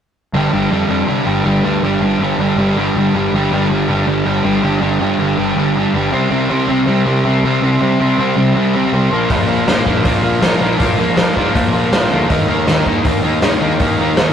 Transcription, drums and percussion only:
9.30 kick loud
9.30 open hi-hat soft
9.68 snare loud
9.68 open hi-hat medium
9.86 kick medium
10.05 kick loud
10.05 open hi-hat medium
10.42 snare loud
10.42 open hi-hat medium
10.80 kick loud
10.80 open hi-hat medium
11.17 snare loud
11.17 open hi-hat medium
11.37 kick medium
11.55 kick loud
11.55 open hi-hat medium
11.92 snare loud
11.92 open hi-hat medium
12.30 kick loud
12.30 open hi-hat soft
12.67 snare loud
12.67 open hi-hat soft
12.86 kick medium
13.05 kick loud
13.05 open hi-hat medium
13.42 snare loud
13.42 open hi-hat medium
13.80 kick loud
13.80 open hi-hat soft
14.17 snare loud
14.17 open hi-hat medium

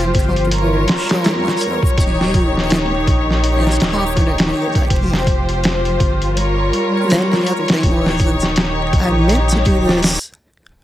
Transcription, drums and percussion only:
0.00 closed hi-hat soft
0.15 kick medium
0.15 closed hi-hat medium
0.36 closed hi-hat soft
0.51 closed hi-hat loud
0.88 snare medium
0.88 closed hi-hat medium
1.09 snare loud
1.09 closed hi-hat medium
1.24 snare loud
1.24 closed hi-hat medium
1.48 snare soft
1.61 closed hi-hat medium
1.83 kick loud
1.98 kick loud
1.98 closed hi-hat medium
2.21 snare soft
2.34 kick loud
2.34 closed hi-hat medium
2.57 snare soft
2.70 snare loud
2.70 closed hi-hat medium
3.07 kick loud
3.07 closed hi-hat medium
3.31 snare soft
3.44 closed hi-hat medium
3.67 snare medium
3.80 snare loud
3.80 closed hi-hat medium
4.17 kick medium
4.17 closed hi-hat medium
4.38 snare loud
4.38 closed hi-hat medium
4.75 kick medium
4.75 closed hi-hat medium
4.90 kick loud
4.90 closed hi-hat medium
5.13 snare medium
5.27 kick medium
5.27 closed hi-hat medium
5.49 closed hi-hat soft
5.64 snare loud
5.64 closed hi-hat medium
5.85 closed hi-hat soft
6.00 kick loud
6.00 closed hi-hat medium
6.22 closed hi-hat soft
6.37 closed hi-hat medium
6.73 closed hi-hat medium
7.10 snare loud
7.10 closed hi-hat medium
7.33 snare soft
7.47 closed hi-hat medium
7.68 snare loud
7.68 closed hi-hat medium
7.83 kick loud
7.83 closed hi-hat medium
8.06 snare soft
8.20 kick medium
8.20 closed hi-hat medium
8.43 snare soft
8.56 snare loud
8.56 closed hi-hat medium
8.93 kick loud
8.93 closed hi-hat medium
9.29 closed hi-hat medium
9.52 snare soft
9.66 kick medium
9.66 closed hi-hat medium
9.89 snare medium
10.02 snare loud
10.02 closed hi-hat medium

